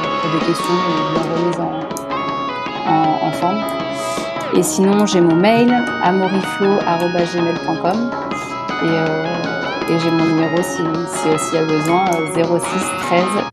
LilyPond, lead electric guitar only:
\new Staff \with { instrumentName = "Lead electric guitar" } { \time 4/4 \key cis \dorian \tempo 4 = 160 cis''4 dis''8 cis''4. r4 | r4. cis''4 b'8 gis'8 fis'8 | e'4 e'2. | r2. fis''4~ |
fis''8 gis''8 fis''8 gis''4 gis''4 gis''8~ | gis''8 r2 r8 fis''4~ | fis''8 gis''8 fis''8 gis''4 gis''4 ais''8~ | ais''8 r4 gis'8 e''8 gis''4 cis'''8 |
cis'''8 r4 <cis'' fis''>8 <cis'' fis''>8 <gis' e''>8 <gis' e''>8 gis''8 | }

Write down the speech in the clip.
pour des questions ou leur remise en en, en forme. Et sinon, j'ai mon mail amoriflo@gmail.com et, euh, et j'ai mon numéro si, si aussi il y a besoin, 06 13